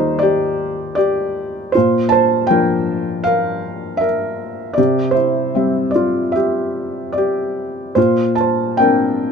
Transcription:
0, 0, Header, 1, 2, 480
1, 0, Start_track
1, 0, Tempo, 762389
1, 1102, Time_signature, 4, 2, 24, 8
1, 3497, Tempo, 805369
1, 5738, End_track
2, 0, Start_track
2, 0, Title_t, "Felt piano"
2, 0, Program_c, 0, 0
2, 0, Control_c, 0, 64, 127
2, 0, Note_on_c, 0, 39, 47
2, 0, Note_on_c, 0, 51, 37
2, 0, Note_on_c, 0, 55, 34
2, 0, Note_on_c, 0, 58, 37
2, 0, Note_on_c, 0, 63, 48
2, 0, Note_on_c, 0, 65, 52
2, 0, Note_on_c, 0, 67, 46
2, 0, Note_on_c, 0, 72, 59
2, 0, Note_on_c, 0, 74, 60
2, 0, Note_on_c, 0, 75, 60
2, 115, Note_off_c, 0, 72, 0
2, 118, Note_off_c, 0, 74, 0
2, 118, Note_on_c, 0, 74, 68
2, 124, Note_off_c, 0, 63, 0
2, 142, Note_off_c, 0, 67, 0
2, 142, Note_on_c, 0, 67, 54
2, 590, Note_off_c, 0, 74, 0
2, 599, Note_on_c, 0, 74, 65
2, 601, Note_off_c, 0, 67, 0
2, 615, Note_on_c, 0, 67, 54
2, 1072, Note_off_c, 0, 67, 0
2, 1077, Note_off_c, 0, 55, 0
2, 1078, Note_off_c, 0, 51, 0
2, 1082, Note_off_c, 0, 39, 0
2, 1082, Note_off_c, 0, 58, 0
2, 1084, Note_on_c, 0, 72, 58
2, 1102, Note_off_c, 0, 65, 0
2, 1102, Note_on_c, 0, 65, 43
2, 1104, Note_off_c, 0, 74, 0
2, 1110, Control_c, 0, 64, 0
2, 1112, Note_on_c, 0, 46, 50
2, 1114, Note_off_c, 0, 75, 0
2, 1234, Control_c, 0, 64, 127
2, 1315, Note_on_c, 0, 81, 74
2, 1322, Note_off_c, 0, 65, 0
2, 1327, Note_off_c, 0, 72, 0
2, 1336, Note_on_c, 0, 72, 57
2, 1546, Note_off_c, 0, 81, 0
2, 1554, Note_on_c, 0, 79, 74
2, 1557, Note_off_c, 0, 72, 0
2, 1576, Note_on_c, 0, 58, 35
2, 1576, Note_on_c, 0, 62, 43
2, 1577, Note_on_c, 0, 53, 39
2, 1578, Note_on_c, 0, 70, 52
2, 2015, Note_off_c, 0, 79, 0
2, 2027, Note_off_c, 0, 70, 0
2, 2037, Note_on_c, 0, 77, 74
2, 2056, Note_on_c, 0, 70, 54
2, 2501, Note_on_c, 0, 76, 71
2, 2508, Note_off_c, 0, 70, 0
2, 2525, Note_on_c, 0, 70, 51
2, 2538, Note_off_c, 0, 77, 0
2, 2981, Note_off_c, 0, 70, 0
2, 2981, Note_on_c, 0, 74, 58
2, 2985, Note_off_c, 0, 53, 0
2, 2985, Note_off_c, 0, 58, 0
2, 2985, Note_off_c, 0, 62, 0
2, 2989, Note_off_c, 0, 46, 0
2, 3007, Note_on_c, 0, 48, 48
2, 3008, Note_on_c, 0, 67, 42
2, 3009, Note_off_c, 0, 76, 0
2, 3017, Control_c, 0, 64, 0
2, 3126, Control_c, 0, 64, 127
2, 3218, Note_on_c, 0, 72, 56
2, 3233, Note_off_c, 0, 67, 0
2, 3241, Note_on_c, 0, 64, 45
2, 3244, Note_off_c, 0, 74, 0
2, 3494, Note_on_c, 0, 55, 36
2, 3494, Note_on_c, 0, 60, 34
2, 3502, Note_on_c, 0, 76, 37
2, 3692, Note_off_c, 0, 72, 0
2, 3703, Note_off_c, 0, 64, 0
2, 3708, Note_on_c, 0, 74, 55
2, 3736, Note_on_c, 0, 65, 43
2, 3944, Note_off_c, 0, 76, 0
2, 3953, Note_off_c, 0, 65, 0
2, 3953, Note_on_c, 0, 76, 59
2, 3963, Note_off_c, 0, 74, 0
2, 3975, Note_on_c, 0, 67, 46
2, 4420, Note_off_c, 0, 76, 0
2, 4431, Note_off_c, 0, 67, 0
2, 4433, Note_on_c, 0, 74, 53
2, 4464, Note_on_c, 0, 67, 45
2, 4904, Note_off_c, 0, 74, 0
2, 4911, Note_off_c, 0, 48, 0
2, 4911, Note_off_c, 0, 55, 0
2, 4911, Note_off_c, 0, 60, 0
2, 4919, Note_off_c, 0, 67, 0
2, 4925, Note_on_c, 0, 72, 51
2, 4930, Note_on_c, 0, 46, 48
2, 4942, Note_on_c, 0, 65, 41
2, 4944, Control_c, 0, 64, 0
2, 5039, Control_c, 0, 64, 127
2, 5153, Note_off_c, 0, 72, 0
2, 5162, Note_off_c, 0, 65, 0
2, 5166, Note_on_c, 0, 81, 58
2, 5196, Note_on_c, 0, 72, 44
2, 5410, Note_off_c, 0, 72, 0
2, 5415, Note_on_c, 0, 79, 67
2, 5418, Note_off_c, 0, 81, 0
2, 5426, Note_on_c, 0, 58, 34
2, 5428, Note_on_c, 0, 62, 40
2, 5431, Note_on_c, 0, 60, 35
2, 5437, Note_on_c, 0, 70, 49
2, 5738, Note_off_c, 0, 46, 0
2, 5738, Note_off_c, 0, 58, 0
2, 5738, Note_off_c, 0, 60, 0
2, 5738, Note_off_c, 0, 62, 0
2, 5738, Note_off_c, 0, 70, 0
2, 5738, Note_off_c, 0, 79, 0
2, 5738, End_track
0, 0, End_of_file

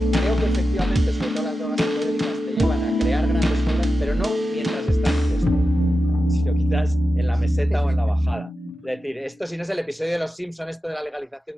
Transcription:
0, 0, Header, 1, 5, 480
1, 0, Start_track
1, 0, Tempo, 821918
1, 1515, Time_signature, 4, 2, 24, 8
1, 5894, End_track
2, 0, Start_track
2, 0, Title_t, "Celesta"
2, 0, Program_c, 0, 8
2, 0, Control_c, 0, 64, 127
2, 0, Note_on_c, 0, 69, 99
2, 76, Note_on_c, 0, 62, 94
2, 295, Note_off_c, 0, 62, 0
2, 317, Note_on_c, 0, 62, 70
2, 545, Note_off_c, 0, 62, 0
2, 798, Note_on_c, 0, 62, 67
2, 1026, Note_off_c, 0, 62, 0
2, 1041, Note_off_c, 0, 69, 0
2, 1041, Note_on_c, 0, 69, 89
2, 1268, Note_off_c, 0, 69, 0
2, 1522, Note_on_c, 0, 62, 93
2, 1738, Note_off_c, 0, 62, 0
2, 1759, Note_on_c, 0, 62, 63
2, 1987, Note_off_c, 0, 62, 0
2, 2237, Note_on_c, 0, 62, 66
2, 2466, Note_off_c, 0, 62, 0
2, 2477, Note_on_c, 0, 69, 94
2, 2706, Note_off_c, 0, 69, 0
2, 2955, Note_on_c, 0, 62, 81
2, 3174, Note_off_c, 0, 62, 0
2, 3191, Note_on_c, 0, 62, 76
2, 3202, Control_c, 0, 64, 0
2, 3290, Control_c, 0, 64, 127
2, 3442, Control_c, 0, 64, 0
2, 3539, Control_c, 0, 64, 127
2, 3650, Note_off_c, 0, 62, 0
2, 5894, End_track
3, 0, Start_track
3, 0, Title_t, "Tine electric piano"
3, 0, Program_c, 1, 4
3, 0, Note_on_c, 1, 57, 90
3, 0, Note_on_c, 1, 59, 80
3, 0, Note_on_c, 1, 62, 95
3, 1482, Note_off_c, 1, 57, 0
3, 1493, Note_off_c, 1, 59, 0
3, 1500, Note_on_c, 1, 57, 74
3, 1502, Note_off_c, 1, 62, 0
3, 1521, Note_on_c, 1, 59, 67
3, 1538, Note_on_c, 1, 64, 89
3, 3163, Note_off_c, 1, 57, 0
3, 3169, Note_on_c, 1, 53, 72
3, 3173, Note_off_c, 1, 59, 0
3, 3182, Note_off_c, 1, 64, 0
3, 3198, Note_on_c, 1, 60, 65
3, 3225, Note_on_c, 1, 62, 76
3, 5069, Note_off_c, 1, 53, 0
3, 5098, Note_off_c, 1, 60, 0
3, 5126, Note_off_c, 1, 62, 0
3, 5894, End_track
4, 0, Start_track
4, 0, Title_t, "Sub bass"
4, 0, Program_c, 2, 38
4, 0, Note_on_c, 2, 35, 84
4, 427, Note_off_c, 2, 35, 0
4, 456, Note_on_c, 2, 30, 83
4, 544, Note_off_c, 2, 30, 0
4, 1761, Note_on_c, 2, 35, 83
4, 2349, Note_off_c, 2, 35, 0
4, 2375, Note_on_c, 2, 30, 80
4, 2464, Note_off_c, 2, 30, 0
4, 2954, Note_on_c, 2, 38, 99
4, 3093, Note_on_c, 2, 30, 86
4, 3101, Note_off_c, 2, 38, 0
4, 3183, Note_off_c, 2, 30, 0
4, 3194, Note_on_c, 2, 38, 91
4, 4851, Note_off_c, 2, 38, 0
4, 5894, End_track
5, 0, Start_track
5, 0, Title_t, "Drums"
5, 78, Note_on_c, 9, 51, 82
5, 85, Note_on_c, 9, 38, 108
5, 136, Note_off_c, 9, 51, 0
5, 144, Note_off_c, 9, 38, 0
5, 221, Note_on_c, 9, 38, 47
5, 279, Note_off_c, 9, 38, 0
5, 319, Note_on_c, 9, 51, 60
5, 377, Note_off_c, 9, 51, 0
5, 463, Note_on_c, 9, 38, 41
5, 521, Note_off_c, 9, 38, 0
5, 558, Note_on_c, 9, 51, 82
5, 559, Note_on_c, 9, 36, 104
5, 617, Note_off_c, 9, 36, 0
5, 617, Note_off_c, 9, 51, 0
5, 704, Note_on_c, 9, 38, 39
5, 762, Note_off_c, 9, 38, 0
5, 797, Note_on_c, 9, 51, 59
5, 855, Note_off_c, 9, 51, 0
5, 1039, Note_on_c, 9, 51, 76
5, 1047, Note_on_c, 9, 38, 102
5, 1098, Note_off_c, 9, 51, 0
5, 1105, Note_off_c, 9, 38, 0
5, 1178, Note_on_c, 9, 51, 44
5, 1236, Note_off_c, 9, 51, 0
5, 1281, Note_on_c, 9, 51, 54
5, 1288, Note_on_c, 9, 38, 42
5, 1339, Note_off_c, 9, 51, 0
5, 1347, Note_off_c, 9, 38, 0
5, 1517, Note_on_c, 9, 51, 76
5, 1519, Note_on_c, 9, 36, 96
5, 1576, Note_off_c, 9, 51, 0
5, 1577, Note_off_c, 9, 36, 0
5, 1757, Note_on_c, 9, 51, 55
5, 1816, Note_off_c, 9, 51, 0
5, 1996, Note_on_c, 9, 51, 78
5, 2004, Note_on_c, 9, 38, 97
5, 2055, Note_off_c, 9, 51, 0
5, 2062, Note_off_c, 9, 38, 0
5, 2142, Note_on_c, 9, 38, 36
5, 2201, Note_off_c, 9, 38, 0
5, 2238, Note_on_c, 9, 51, 62
5, 2296, Note_off_c, 9, 51, 0
5, 2477, Note_on_c, 9, 51, 84
5, 2535, Note_off_c, 9, 51, 0
5, 2714, Note_on_c, 9, 51, 59
5, 2721, Note_on_c, 9, 38, 42
5, 2772, Note_off_c, 9, 51, 0
5, 2780, Note_off_c, 9, 38, 0
5, 2851, Note_on_c, 9, 36, 82
5, 2910, Note_off_c, 9, 36, 0
5, 2950, Note_on_c, 9, 46, 72
5, 2957, Note_on_c, 9, 38, 103
5, 3008, Note_off_c, 9, 46, 0
5, 3016, Note_off_c, 9, 38, 0
5, 3193, Note_on_c, 9, 36, 91
5, 3252, Note_off_c, 9, 36, 0
5, 5894, End_track
0, 0, End_of_file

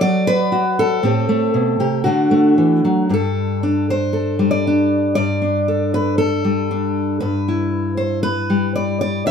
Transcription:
0, 0, Header, 1, 2, 480
1, 0, Start_track
1, 0, Key_signature, 1, "major"
1, 0, Tempo, 514139
1, 953, Time_signature, 4, 2, 24, 8
1, 8686, End_track
2, 0, Start_track
2, 0, Title_t, "Steel-string acoustic guitar"
2, 0, Program_c, 0, 25
2, 0, Note_on_c, 0, 66, 57
2, 0, Note_on_c, 0, 69, 47
2, 5, Note_on_c, 0, 54, 60
2, 10, Note_on_c, 0, 74, 104
2, 251, Note_off_c, 0, 69, 0
2, 255, Note_on_c, 0, 71, 107
2, 473, Note_off_c, 0, 66, 0
2, 486, Note_on_c, 0, 66, 61
2, 719, Note_off_c, 0, 74, 0
2, 739, Note_on_c, 0, 69, 92
2, 927, Note_off_c, 0, 54, 0
2, 929, Note_off_c, 0, 66, 0
2, 960, Note_on_c, 0, 45, 69
2, 961, Note_off_c, 0, 71, 0
2, 964, Note_on_c, 0, 57, 40
2, 971, Note_on_c, 0, 60, 41
2, 982, Note_on_c, 0, 67, 46
2, 1192, Note_off_c, 0, 57, 0
2, 1203, Note_on_c, 0, 57, 59
2, 1435, Note_off_c, 0, 45, 0
2, 1438, Note_on_c, 0, 47, 57
2, 1670, Note_off_c, 0, 67, 0
2, 1674, Note_off_c, 0, 47, 0
2, 1678, Note_on_c, 0, 48, 54
2, 1682, Note_on_c, 0, 67, 64
2, 1893, Note_off_c, 0, 57, 0
2, 1900, Note_off_c, 0, 67, 0
2, 1904, Note_on_c, 0, 66, 72
2, 1919, Note_off_c, 0, 48, 0
2, 1920, Note_on_c, 0, 50, 62
2, 1925, Note_off_c, 0, 60, 0
2, 1927, Note_on_c, 0, 57, 42
2, 1930, Note_off_c, 0, 69, 0
2, 1936, Note_on_c, 0, 62, 42
2, 2146, Note_off_c, 0, 57, 0
2, 2158, Note_on_c, 0, 57, 63
2, 2403, Note_off_c, 0, 50, 0
2, 2407, Note_on_c, 0, 52, 53
2, 2652, Note_off_c, 0, 52, 0
2, 2657, Note_on_c, 0, 54, 59
2, 2865, Note_off_c, 0, 57, 0
2, 2876, Note_off_c, 0, 62, 0
2, 2889, Note_off_c, 0, 66, 0
2, 2889, Note_on_c, 0, 43, 53
2, 2897, Note_on_c, 0, 55, 35
2, 2898, Note_off_c, 0, 54, 0
2, 2899, Note_on_c, 0, 62, 36
2, 2928, Note_on_c, 0, 69, 70
2, 3386, Note_off_c, 0, 62, 0
2, 3390, Note_on_c, 0, 62, 45
2, 3637, Note_off_c, 0, 69, 0
2, 3644, Note_on_c, 0, 72, 79
2, 3855, Note_on_c, 0, 69, 38
2, 4096, Note_off_c, 0, 55, 0
2, 4099, Note_on_c, 0, 55, 62
2, 4205, Note_off_c, 0, 72, 0
2, 4208, Note_on_c, 0, 74, 84
2, 4346, Note_off_c, 0, 62, 0
2, 4363, Note_on_c, 0, 62, 43
2, 4787, Note_off_c, 0, 69, 0
2, 4799, Note_off_c, 0, 74, 0
2, 4801, Note_off_c, 0, 62, 0
2, 4810, Note_on_c, 0, 74, 93
2, 4820, Note_off_c, 0, 43, 0
2, 4824, Note_on_c, 0, 43, 61
2, 5057, Note_on_c, 0, 62, 40
2, 5304, Note_on_c, 0, 69, 46
2, 5532, Note_off_c, 0, 74, 0
2, 5546, Note_on_c, 0, 71, 80
2, 5758, Note_off_c, 0, 69, 0
2, 5766, Note_off_c, 0, 71, 0
2, 5769, Note_on_c, 0, 69, 82
2, 6013, Note_off_c, 0, 55, 0
2, 6017, Note_on_c, 0, 55, 56
2, 6250, Note_off_c, 0, 62, 0
2, 6263, Note_on_c, 0, 62, 44
2, 6707, Note_off_c, 0, 62, 0
2, 6723, Note_off_c, 0, 69, 0
2, 6726, Note_on_c, 0, 71, 76
2, 6735, Note_off_c, 0, 43, 0
2, 6739, Note_on_c, 0, 43, 62
2, 6987, Note_on_c, 0, 64, 41
2, 7441, Note_off_c, 0, 71, 0
2, 7444, Note_on_c, 0, 72, 67
2, 7679, Note_off_c, 0, 72, 0
2, 7682, Note_on_c, 0, 71, 84
2, 7930, Note_off_c, 0, 55, 0
2, 7934, Note_on_c, 0, 55, 60
2, 8162, Note_off_c, 0, 71, 0
2, 8174, Note_on_c, 0, 74, 80
2, 8400, Note_off_c, 0, 74, 0
2, 8411, Note_on_c, 0, 74, 84
2, 8640, Note_off_c, 0, 43, 0
2, 8643, Note_on_c, 0, 43, 56
2, 8645, Note_off_c, 0, 74, 0
2, 8652, Note_on_c, 0, 76, 108
2, 8686, Note_off_c, 0, 43, 0
2, 8686, Note_off_c, 0, 55, 0
2, 8686, Note_off_c, 0, 64, 0
2, 8686, Note_off_c, 0, 76, 0
2, 8686, End_track
0, 0, End_of_file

